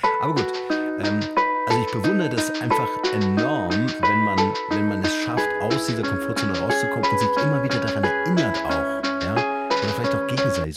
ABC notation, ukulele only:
X:1
M:4/4
L:1/8
Q:1/4=90
K:Bmix
V:1 name="Ukulele"
[AB] F D D B A D D | [AB] F D D B A D D | [GB] E C C G B C C | [GB] E C C G B C C |]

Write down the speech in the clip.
Aber gut, ähm, also ich bewundere das einfach enorm, wenn man, wenn man es schafft, aus dieser Komfortzone rauszukommen und sich immer wieder daran erinnert auch, ja, oder vielleicht auch gegenseitig.